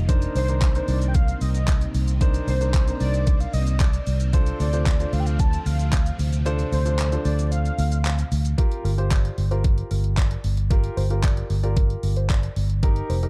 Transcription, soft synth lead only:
0.36 C5
0.89 D5
1.08 G5
1.15 F5
1.42 D#5
2.48 C5
3.00 D5
3.40 F5
3.54 D#5
3.80 D5
4.61 D5
5.13 F5
5.20 G5
5.26 F5
5.40 A5
5.66 F5
6.72 C5
7.25 D5
7.52 F5

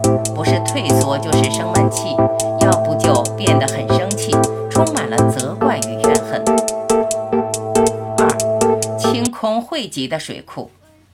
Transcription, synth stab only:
0.04 A2 C4 E4 G4
0.47 A2 C4 E4 G4
0.90 A2 C4 E4 G4
1.32 A2 C4 E4 G4
1.75 A2 C4 E4 G4
2.18 A2 C4 E4 G4
2.61 A2 C4 E4 G4
3.04 A2 C4 E4 G4
3.47 A2 C4 E4 G4
3.90 A2 C4 E4 G4
4.33 A2 C4 E4 G4
4.75 A2 C4 E4 G4
5.18 A2 C4 E4 G4
5.61 A#3 G4 A4
6.04 A#3 G4 A4
6.47 A#3 G4 A4
6.90 A#3 G4 A4
7.32 A#3 G4 A4
7.75 A#3 G4 A4
8.18 A#3 G4 A4
8.61 A#3 G4 A4
9.04 A#3 G4 A4

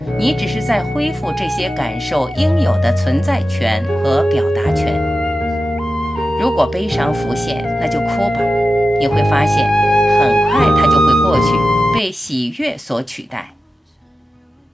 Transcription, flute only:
0.06 F#5
1.22 G#5
1.59 F#5
2.35 D#5
3.13 C#5
4.64 F5
5.79 C6
6.16 A#5
6.90 G5
7.65 F5
9.10 G#5
10.58 D#6
11.33 C6

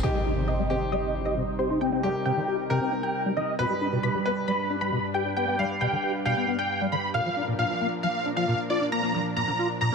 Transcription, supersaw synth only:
0.03 D#5
0.48 D#5
0.92 D#5
1.26 D#5
1.59 C5
1.81 G5
2.26 G5
2.70 G5
3.03 G5
3.37 D#5
3.59 B5
4.03 B5
4.48 B5
4.81 B5
5.14 G5
5.37 G5
5.81 G5
6.26 G5
6.59 G5
6.92 B5
7.15 F5
7.59 F5
8.03 F5
8.37 F5
8.70 D5
8.92 A#5
9.36 A#5
9.81 A#5

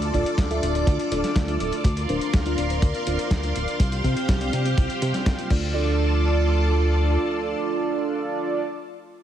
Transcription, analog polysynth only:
Already playing: D4 F4 A4 E5
0.14 D4 F4 A4 D5
0.51 D4 F4 A4 E5
0.75 D4 F4 A4 D5
1.12 D4 F4 A4 D5
1.48 D4 F4 A4 E5
2.09 D4 F4 A#4 C5
2.46 D4 F4 A#4 D5
2.70 D4 A#4 C5
3.07 D4 F4 A#4 C5
3.43 D4 F4 A#4 D5
4.04 C4 F4 G4 C5
4.41 C4 F4 G4 D5
4.65 C4 F4 G4 C5
5.14 C4 F4 G4 D5
5.38 C4 F4 G4 A#4
5.51 D4 F4 A4 D5

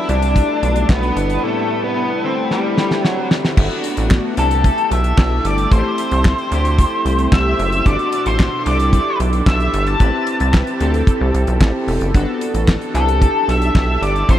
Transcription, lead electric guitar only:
0.10 D4
0.90 B3
1.44 A3
1.84 B3
2.24 C4
2.52 G3
3.04 F#3
4.39 A4
4.93 E5
5.46 D5
5.73 C5
7.33 E5
7.86 D5
8.27 C5
8.67 D5
9.47 E5
9.87 A5
12.96 A4
13.49 E5
14.03 D5
14.30 C5

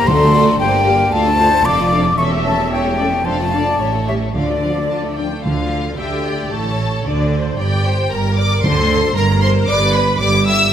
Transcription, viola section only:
0.07 A4
0.60 C5
0.86 A#4
1.13 A4
1.39 C5
1.66 D5
2.18 E5
2.72 C#5
2.99 D5
3.25 C5
3.53 D5
3.79 C#5
4.07 C#5
4.36 D5
5.99 E5
6.26 D5
6.53 C#5
7.06 D5
7.33 C5
7.59 D5
7.85 C5
8.12 A#4
8.64 A4
8.91 A4
9.17 A#4
9.69 B4
10.21 G4

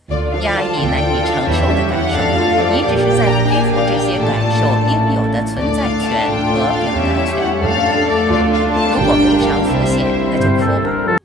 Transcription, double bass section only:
0.10 D2
0.79 D2
1.47 E2
2.15 F2
2.82 A#1
4.19 A1
5.59 D2
6.27 A1
6.94 E2
7.63 F2
8.30 D2
8.99 G1
9.68 C2
10.39 G1

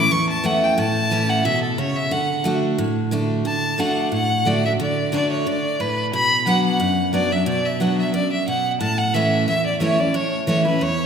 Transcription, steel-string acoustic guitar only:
Already playing: C#4 E4
0.11 E2
0.44 E3 A3 C#4 E4
0.78 A2
1.11 E3 A3 C#4 E4
1.45 B2
1.78 C#3
2.11 D3
2.44 D3 A3 D4 F#4
2.78 A2
3.11 D3 A3 D4 F#4
3.45 D3
3.78 D3 A3 D4 F#4
4.12 A2
4.45 D3 A3 D4 F#4
4.63 D4 F#4
4.80 D3
5.12 D3 A3 D4 F#4
5.47 D3
5.80 A2
6.13 B2
6.46 F#3 B3 D4 F#4
6.80 F#2
7.13 F#3 B3 D4 F#4
7.30 D4 F#4
7.46 B2
7.80 F#3 B3 D4 F#4
8.14 F#2
8.48 B2
8.81 A2
9.14 E3 A3 C#4 E4
9.48 E2
9.80 E3 A3 C#4 E4
9.98 C#4 E4
10.14 A2
10.47 E3 A3 C#4 E4
10.65 C#4 E4
10.81 E2

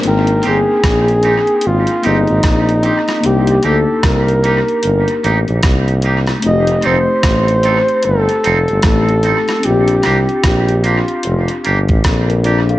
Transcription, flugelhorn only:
0.08 A#4
0.48 G#4
1.67 F4
2.06 D#4
3.26 G4
3.50 G4
3.65 A4
4.06 A#4
6.47 D#5
6.86 C5
8.05 A4
8.85 A4
9.65 G4
10.46 G4
10.86 F4

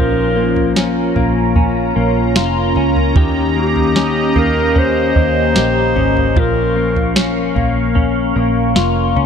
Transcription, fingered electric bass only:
Already playing: A#1
1.16 A#1
1.96 A#1
2.36 F1
2.76 C#2
3.16 D#2
4.36 D#2
5.16 D#2
5.56 A#1
5.96 G#1
6.36 A#1
7.56 A#1
8.36 A#1
8.76 F1
9.17 C#2

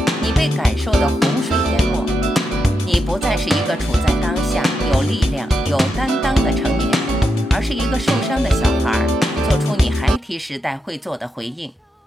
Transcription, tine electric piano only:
Already playing: A3 C4 E4 G4
0.93 A3 C4 E4 G4
1.78 A3 B3 D4 F#4
4.07 A3 B3 D4 F#4
6.36 B3 C#4 E4 G4
8.08 G5
8.23 E5
8.36 C#5
8.51 A4
8.64 A3 C4 E4 G4

